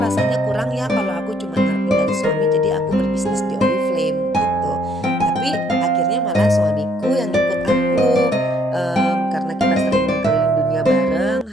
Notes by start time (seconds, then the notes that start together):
Already playing: G2 B3 D4 G4 B4
0.17 C3 D#5
0.90 G3 C4 D5
1.56 G3 C4 C5
1.91 D5
2.08 C5
2.23 D#3 A#4
2.91 G3 C4
3.25 G#4
3.61 G3 C4 C5
4.35 F2 G#5
5.03 F3 C4 G5
5.20 G#5
5.36 G5
5.53 D#5
5.70 F3 C4 F5
6.34 G#2 D#5
7.02 F3 C4
7.34 D5
7.68 F3 C4 C5
7.98 D#5
8.15 D5
8.32 C3 D#5
8.96 G3 C4 G5
9.61 G3 C4 F5
9.76 D#5
9.92 C5
10.08 D5
10.24 A#2 E5
10.85 G3 C4 C5